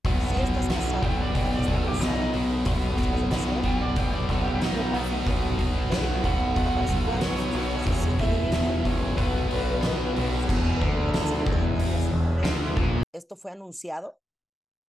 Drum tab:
CC |--------|--------|--------|--------|
HH |oooooooo|oooooooo|oooooooo|oooooooo|
SD |--o---o-|--o---o-|--o---o-|--o---o-|
BD |oo-ooo--|oo-ooo--|oo-ooo--|oo-oo---|

CC |x-------|
HH |--o-o-o-|
SD |--o---o-|
BD |oo-o---o|